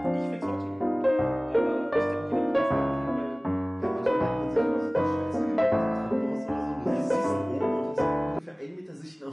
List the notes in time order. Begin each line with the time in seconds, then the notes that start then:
Already playing: C5 F5
0.04 F3 C4 D4
0.42 G2
0.80 G3 B3 D#4 F4
1.04 D#4 C5
1.19 C2
1.54 A#3 C4 D4 D#4 F4 A#4
1.92 G1 A#4 D5
2.32 A#3 C4 D4 D#4 F4
2.55 E4 C#5
2.70 C#2 C#3
3.06 B3 C#4 E4
3.45 F#2
3.82 G3 A#3 E4 F#4
4.06 D#4 B4
4.21 B1
4.56 A#3 B3 C#4 D#4 A#4
4.95 F#1 D#4 B4
5.34 A#3 B3 C#4 D#4
5.58 C5 E5
5.72 A1 A2
6.10 G3 A3 C4
6.48 D2
6.85 F#3 B3 C4 D4 E4
7.10 E4 B4
7.24 G2
7.60 G3 B3 E4 A4
7.98 D2 D3 E4 B4
8.36 G3